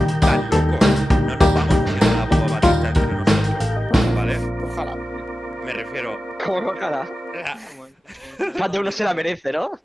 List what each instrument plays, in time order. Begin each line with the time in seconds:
Already playing: fingered electric bass D#3, reed electric piano G3 A#3 D#4 G4, tonewheel organ D#4 G4 A#4 G5
0.08 closed hi-hat
0.22 reed electric piano G3 A#3 D#4 G4, kick, closed hi-hat, tambourine
0.51 fingered electric bass D#2, reed electric piano G3 A#3 D#4 A4, closed hi-hat
0.81 fingered electric bass C#2, reed electric piano G3 A#3 D#4 G4, snare, closed hi-hat, tambourine
0.96 closed hi-hat
1.10 fingered electric bass D2, reed electric piano G3 A#3 D#4 G4, kick, closed hi-hat
1.40 fingered electric bass D#2, reed electric piano G3 A#3 D#4 G4, kick, closed hi-hat, tambourine
1.55 snare
1.70 reed electric piano G3 A#3 D#4 G4, kick, closed hi-hat
1.85 fingered electric bass G2, snare
2.01 fingered electric bass A#1, reed electric piano G3 A#3 D#4 A#4, snare, closed hi-hat, tambourine
2.31 fingered electric bass D#3, reed electric piano G3 A#3 D#4 G4, kick, closed hi-hat
2.48 closed hi-hat
2.62 fingered electric bass D#2, reed electric piano G3 A#3 D#4 F4, kick, closed hi-hat, tambourine
2.95 reed electric piano G3 A#3 D#4 A#4, kick, closed hi-hat
3.12 fingered electric bass G2
3.27 fingered electric bass G#1, snare, closed hi-hat, tambourine
3.44 reed electric piano A#4 G5, closed hi-hat
3.60 fingered electric bass A1, reed electric piano A4 F5, closed hi-hat
3.76 reed electric piano G4 D#5
3.91 fingered electric bass A#1, reed electric piano A#3 C4 D4, kick, snare, tambourine
3.95 tonewheel organ C4 F4 A#4 D5, reed electric piano F4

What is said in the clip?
tan locos, no nos vamos haciendo la boba batista entre nosotros, ¿vale? Ojalá. Me refiero... Como ojalá. a- Como- como- Más de uno se la merece, ¿no?